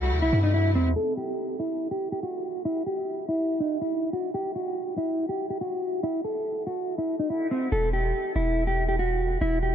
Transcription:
Already playing: C2 C3 G3 A3 E4 F#4
0.12 D#2
0.22 C2 E4
0.33 G2
0.43 D#4
0.54 E4
0.75 E2 C4
0.96 A4
1.17 G4
1.59 E4
1.91 G4
2.12 G4
2.23 F#4
2.65 E4
2.86 G4
3.29 E4
3.60 D#4
3.81 E4
4.13 F#4
4.34 G4
4.56 F#4
4.97 E4
5.29 G4
5.50 G4
5.61 F#4
6.03 E4
6.24 A4
6.67 F#4
6.98 E4
7.19 D#4
7.30 E4
7.51 C4
7.72 E1 A4
7.93 G4
8.36 E1 E4
8.67 G4
8.89 G4
8.99 F#4
9.41 E1 E4
9.63 G4

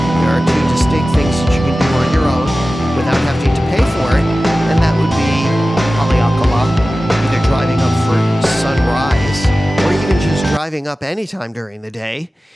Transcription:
Already playing: E2 B2 E3 G3 B3 D4 E4 G4 B4 D5 E5 B5
0.14 E2 B2 E3 D4
0.47 E1 E2 B2 E3 B3, snare, open hi-hat
0.80 E1 B2 E3 G4, kick
1.13 E1 E2 B2 E3 B3 D5, kick, open hi-hat
1.46 E1 B2 E3 B3, kick
1.79 E1 E2 B2 E3 G4, snare, open hi-hat
1.98 snare
2.14 E1 D4, kick
2.46 B1 G4, open hi-hat
2.79 E2 B2 E3 D4
3.12 E1 E2 B2 E3 B3, snare, open hi-hat
3.44 E1 B2 E3 G4, kick
3.77 A1 A2 E3 G3 A3 C4 E4 A5, kick, open hi-hat
3.83 E5
4.11 A1 E3 A3 C4 E5, kick
4.43 A1 A2 E3 A3 G4, snare, open hi-hat
4.48 G4
4.77 A1 E4 B4, kick
5.11 E2 G4 C5, open hi-hat
5.42 A2 E3 A3 E4
5.77 A1 A2 E3 A3 C4, snare, open hi-hat
6.09 A1 E3 A3 G4, kick
6.43 A1 A2 E3 G3 A3 E5, kick, open hi-hat
6.76 A1 E3 A3 C4, kick
7.10 A1 A2 E3 A3 G4, snare, open hi-hat
7.44 A1 E4, kick
7.77 E2 G4, open hi-hat
8.10 A2 E3 A3 E4
8.42 A1 A2 E3 A3 C4 G5, snare, open hi-hat
8.77 A1 E3 A3 G4, kick
9.10 G1 G2 D3 G3 B3 D4 B4 D5 B5, kick, open hi-hat
9.43 G1 D3 G3 B3, kick
9.76 G1 G2 D3 G3 A4 A5, snare, open hi-hat
10.11 G1 D4, kick
10.43 D2 A4 G5, open hi-hat

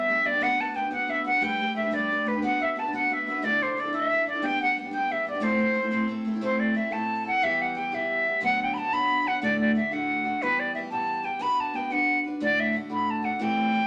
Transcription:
Already playing: G4 E5
0.08 G3 B3 D4 G4
0.24 G3 B3 D4 G4 D5
0.32 B3 D4 G4
0.41 B3 D4 F#4 B4 F#5
0.58 B3 D4 F#4 B4 A5
0.74 B3 D4 F#4 B4 G5
0.82 D4 F#4 B4
0.91 B3 D4 F#4 B4 F#5
1.07 B3 D4 F#4 B4 E5
1.24 B3 D4 F#4 B4 F#5
1.32 F#4 B4
1.36 D4
1.41 G3 A3 D4 G4 B4 G5
1.59 A3 D4 G4 B4
1.75 A3 D4 G4 B4 E5
1.82 D4 G4 B4
1.91 G3 A3 D4 G4 B4 D5
2.09 A3 D4 G4 B4
2.25 A3 D4 G4 B4
2.33 D4 G4 B4
2.42 B3 D4 F#4 B4 F#5
2.59 B3 D4 F#4 B4 E5
2.76 B3 D4 F#4 B4 A5
2.84 D4 F#4 B4
2.93 B3 D4 F#4 B4 F#5
3.10 B3 D4 F#4 B4 E5
3.27 B3 D4 F#4 B4 E5
3.34 D4 F#4 B4
3.42 D2 A2 D3 D4 E4 A4 D5
3.61 D3 D4 E4 A4 C5
3.76 D3 D4 E4 A4 D5
3.85 D3 D4 E4 A4
3.93 D2 A2 D3 D4 E4 A4 E5
4.10 D3 D4 E4 A4
4.26 D3 D4 E4 A4 D5
4.33 D3 D4 E4 A4
4.42 G3 B3 D4 G4 G5
4.59 G3 B3 D4 G4 F#5
4.76 G3 B3 D4 G4
4.84 B3 D4 G4
4.91 G3 B3 D4 G4 G5
5.09 G3 B3 D4 G4 E5
5.25 G3 B3 D4 G4 D5
5.33 B3 D4 G4
5.40 A2 A3 C4 E4 A4 C5
5.44 C5
5.59 A3 C4 E4 A4
5.74 A3 C4 E4 A4
5.82 C4 E4 A4
5.91 A2 A3 C4 E4 A4
6.08 A3 C4 E4 A4
6.25 A3 C4 E4 A4
6.34 C4 E4 A4
6.41 A2 A3 C4 E4 A4 C5
6.60 D5
6.75 A3 C4 E4 A4 E5
6.91 A2 A3 C4 E4 A4 A5
7.25 C4 E4 A4 F#5
7.42 E3 G3 B3 G4 E5
7.61 F#5
7.75 E3 G3 B3 G4 G5
7.92 E3 G3 B3 G4 E5
8.25 G3 B3 G4
8.41 D2 D3 F#3 B3 D4 F#4 F#5
8.63 G5
8.74 F#3 B3 B5
8.78 D4 F#4 A5
8.92 D2 D3 F#3 B3 D4 F#4 B5
9.25 F#3 B3 D4 F#4 F#5
9.42 D2 A2 D3 A3 D4 F#4 D5
9.61 D5
9.75 D3 A3 D4 F#4 E5
9.91 D2 A2 D3 A3 D4 F#4 F#5
10.24 D3 A3 D4 F#4
10.41 E3 G3 B3 G4 B4
10.59 D5
10.75 E3 G3 B3 G4 E5
10.90 E3 G3 B3 G4 A5
11.23 G3 B3 G4 G5
11.39 B3 D4 F#4 B4 B5
11.60 A5
11.74 B3 D4 F#4 B4 G5
11.90 B3 D4 F#4 B4 F#5
12.24 D4 F#4 B4
12.40 D2 A2 D3 A3 D4 F#4 D5
12.60 E5
12.73 D3 A3 D4 F#4
12.89 D2 A2 D3 A3 D4 F#4 B5
13.10 A5
13.22 D3 A3 D4 F#4 F#5
13.39 A2 E3 A3 C4 G4 G5
13.72 E3 A3 C4 G4

